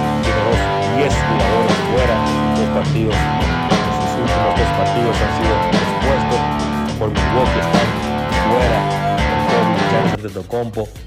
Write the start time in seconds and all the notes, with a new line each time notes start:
Already playing: D1 D2
0.23 F1 F2, kick, closed hi-hat
0.52 G1 G2, kick, closed hi-hat
0.82 closed hi-hat
1.10 D1 D2, kick, closed hi-hat
1.39 F1 F2, kick, snare, closed hi-hat
1.68 G1 G2, snare, closed hi-hat
1.97 D1 D2, kick, closed hi-hat
2.26 closed hi-hat
2.55 closed hi-hat
2.82 D1 D2, snare, closed hi-hat
3.12 D1 D2, kick, closed hi-hat
3.40 E1 E2, kick, snare, closed hi-hat
3.69 D1 D2, snare, closed hi-hat
4.00 snare, closed hi-hat
4.26 F1 F2, kick, closed hi-hat
4.55 G1 G2, kick, snare, closed hi-hat
4.85 closed hi-hat
5.12 D1 D2, kick, closed hi-hat
5.42 F1 F2, kick, closed hi-hat
5.72 G1 G2, snare, closed hi-hat
6.00 D1 D2, kick, closed hi-hat
6.31 snare, closed hi-hat
6.59 snare, closed hi-hat
6.87 D1 D2, closed hi-hat
7.15 D1 D2, kick, closed hi-hat
7.44 E1 E2, kick, closed hi-hat
7.73 D1 D2, snare, closed hi-hat
8.02 closed hi-hat
8.31 F1 F2, kick, snare, closed hi-hat
8.60 G1 G2, kick, snare, closed hi-hat
8.90 closed hi-hat
9.18 D1 D2, kick, closed hi-hat
9.47 F1 F2, snare
9.76 G1 G2, snare
9.90 high tom
10.05 E1 E2, high tom